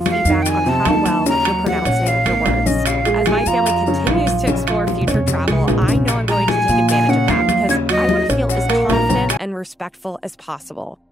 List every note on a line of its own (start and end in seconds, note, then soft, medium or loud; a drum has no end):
0.00 0.20 F2 medium
0.00 0.19 F3 medium
0.00 0.19 F4 medium
0.05 high bongo medium
0.05 high conga medium
0.05 high timbale medium
0.05 low timbale soft
0.05 claves medium
0.05 maracas soft
0.10 0.44 F5 medium
0.25 0.82 F2 medium
0.25 0.59 D#3 medium
0.25 0.60 D#4 medium
0.25 high conga soft
0.25 maracas medium
0.42 0.51 G5 medium
0.42 high conga soft
0.42 maracas medium
0.46 0.70 G#5 medium
0.46 high bongo medium
0.46 high timbale medium
0.65 0.83 C3 medium
0.65 0.83 C4 medium
0.65 1.28 A5 medium
0.65 high bongo soft
0.65 high conga soft
0.65 maracas soft
0.85 1.80 D#2 medium
0.85 1.20 D#3 medium
0.85 1.20 D#4 medium
0.85 high bongo soft
0.85 low bongo medium
0.85 high conga medium
0.85 high timbale medium
0.85 low timbale medium
0.85 claves medium
0.85 maracas soft
1.06 high bongo soft
1.06 high conga medium
1.06 high timbale medium
1.06 maracas medium
1.26 1.43 C#3 medium
1.26 1.43 C#4 medium
1.26 1.65 A#5 loud
1.26 high bongo medium
1.26 high conga soft
1.26 maracas medium
1.45 1.79 F#3 medium
1.45 1.79 F#4 medium
1.45 high bongo soft
1.45 high conga soft
1.45 high timbale loud
1.45 claves medium
1.45 maracas soft
1.66 2.10 F#5 loud
1.66 high bongo medium
1.66 high conga medium
1.66 low timbale soft
1.66 maracas soft
1.85 2.23 A#1 medium
1.85 2.19 C#4 medium
1.85 2.20 C#5 medium
1.85 high conga soft
1.85 high timbale medium
1.85 maracas medium
2.06 2.68 F5 medium
2.06 high bongo medium
2.06 high conga soft
2.06 maracas medium
2.26 2.45 G#1 medium
2.26 2.59 A#3 medium
2.26 2.60 A#4 medium
2.26 high bongo soft
2.26 high conga soft
2.26 high timbale medium
2.26 claves medium
2.26 maracas soft
2.46 3.41 A#1 medium
2.46 high bongo soft
2.46 low bongo medium
2.46 high conga soft
2.46 high timbale medium
2.46 low timbale medium
2.46 maracas soft
2.66 2.99 C#3 medium
2.66 2.99 C#4 medium
2.66 2.88 D#5 medium
2.66 high bongo soft
2.66 high conga medium
2.66 maracas medium
2.86 3.29 F5 medium
2.86 high bongo medium
2.86 high conga soft
2.86 high timbale medium
2.86 claves medium
2.86 maracas medium
3.05 3.39 G#3 medium
3.05 3.40 G#4 medium
3.05 high bongo soft
3.05 high conga soft
3.05 high timbale medium
3.05 maracas soft
3.26 3.49 G#5 medium
3.26 high bongo medium
3.26 high conga medium
3.26 high timbale medium
3.26 low timbale soft
3.26 claves medium
3.26 maracas soft
3.46 4.03 F2 medium
3.46 3.80 F3 medium
3.46 3.80 F4 medium
3.46 4.08 A#5 medium
3.46 high conga soft
3.46 maracas medium
3.66 high bongo medium
3.66 high conga soft
3.66 high timbale medium
3.66 maracas medium
3.86 4.04 C#3 medium
3.86 4.04 C#4 medium
3.86 high bongo soft
3.86 high conga soft
3.86 maracas soft
4.06 5.01 A#1 medium
4.06 4.41 F3 medium
4.06 4.41 F4 medium
4.06 high bongo soft
4.06 low bongo medium
4.06 high conga medium
4.06 high timbale medium
4.06 low timbale medium
4.06 claves medium
4.06 maracas soft
4.27 high bongo soft
4.27 high conga medium
4.27 high timbale medium
4.27 maracas medium
4.47 4.64 C#3 medium
4.47 4.64 C#4 medium
4.47 high bongo medium
4.47 high conga medium
4.47 maracas medium
4.67 5.01 F3 medium
4.67 5.01 F4 medium
4.67 high bongo soft
4.67 high timbale medium
4.67 claves medium
4.67 maracas soft
4.87 high bongo medium
4.87 high conga medium
4.87 low timbale medium
4.87 maracas soft
5.01 low conga medium
5.07 5.45 F2 medium
5.07 5.41 C#4 medium
5.07 5.41 C#5 medium
5.07 high timbale medium
5.07 maracas medium
5.14 low conga loud
5.28 high bongo medium
5.28 low conga medium
5.28 maracas medium
5.47 5.67 C2 medium
5.47 5.81 G#3 medium
5.47 5.81 G#4 medium
5.47 high timbale medium
5.47 claves medium
5.47 maracas soft
5.68 6.63 A#1 medium
5.68 high bongo soft
5.68 low bongo medium
5.68 high timbale medium
5.68 low timbale medium
5.68 maracas soft
5.82 low conga medium
5.88 6.05 C#3 medium
5.88 6.05 C#4 medium
5.88 high bongo soft
5.88 maracas medium
5.95 low conga medium
6.08 high bongo medium
6.08 high conga soft
6.08 high timbale medium
6.08 claves medium
6.08 maracas medium
6.28 6.62 G#3 medium
6.28 6.62 G#4 medium
6.28 6.51 A#5 medium
6.28 high bongo soft
6.28 high conga soft
6.28 high timbale medium
6.28 maracas soft
6.48 6.89 G#5 loud
6.48 high bongo medium
6.48 high conga medium
6.48 high timbale medium
6.48 low timbale medium
6.48 claves medium
6.48 maracas soft
6.68 7.25 A#2 medium
6.68 7.02 F3 medium
6.68 7.02 F4 medium
6.68 high conga soft
6.68 maracas medium
6.89 7.11 G#5 loud
6.89 high bongo medium
6.89 high conga soft
6.89 high timbale medium
6.89 maracas medium
7.09 7.25 C#3 medium
7.09 7.25 C#4 medium
7.09 7.31 F#5 medium
7.09 high bongo soft
7.09 high conga soft
7.09 maracas soft
7.28 8.23 D#2 medium
7.28 7.62 F3 medium
7.28 7.62 F4 medium
7.28 7.69 F5 medium
7.28 high bongo soft
7.28 low bongo medium
7.28 high conga medium
7.28 high timbale medium
7.28 low timbale medium
7.28 claves medium
7.28 maracas soft
7.48 high bongo soft
7.48 high conga medium
7.48 high timbale medium
7.48 maracas medium
7.68 7.86 C#3 medium
7.68 7.86 C#4 medium
7.68 7.76 C#5 medium
7.68 high bongo medium
7.68 high conga soft
7.68 maracas medium
7.89 8.22 F#3 medium
7.89 8.22 F#4 medium
7.89 8.28 D#5 medium
7.89 high bongo soft
7.89 high conga soft
7.89 high timbale loud
7.89 claves medium
7.89 maracas soft
8.09 high bongo medium
8.09 high conga medium
8.09 low timbale medium
8.09 maracas soft
8.29 8.85 A#1 medium
8.29 8.62 C#4 medium
8.29 8.62 C#5 medium
8.29 high conga soft
8.29 high timbale medium
8.29 maracas medium
8.49 8.87 F#5 medium
8.49 high bongo medium
8.49 high conga soft
8.49 maracas medium
8.69 9.02 A#3 medium
8.69 9.02 A#4 medium
8.69 high bongo soft
8.69 high conga soft
8.69 high timbale medium
8.69 claves medium
8.69 maracas soft
8.89 9.37 A#1 medium
8.89 9.28 A#5 medium
8.89 high bongo soft
8.89 low bongo medium
8.89 high conga soft
8.89 high timbale medium
8.89 low timbale medium
8.89 maracas soft
9.10 9.37 C#3 medium
9.10 9.37 C#4 medium
9.10 high bongo soft
9.10 high conga medium
9.10 maracas medium
9.29 9.37 G#5 medium
9.29 high bongo medium
9.29 high conga soft
9.29 high timbale medium
9.29 claves medium
9.29 maracas medium